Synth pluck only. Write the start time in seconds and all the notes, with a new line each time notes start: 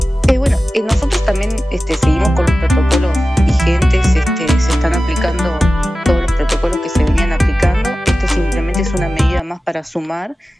2.02 C3
2.25 E3
2.47 G3
2.70 C4
2.92 D4
3.15 C4
3.37 G3
3.59 E3
3.82 B2
4.04 F#3
4.27 A3
4.49 B3
4.71 D4
4.94 B3
5.16 A3
5.39 F#3
5.61 E3
5.83 G3
6.06 B3
6.28 E4
6.51 E5
6.73 E4
6.95 B3
7.18 G3
7.40 G2
7.62 D3
7.85 G3
8.07 B3
8.30 D4
8.52 B3
8.74 G3
8.97 D3
9.19 C3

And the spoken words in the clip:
Eh, bueno, eh, nosotros también este, seguimos con los protocolos vigentes, este, se están aplicando todos los protocolos que se venían aplicando. Esto simplemente es una medida más para sumar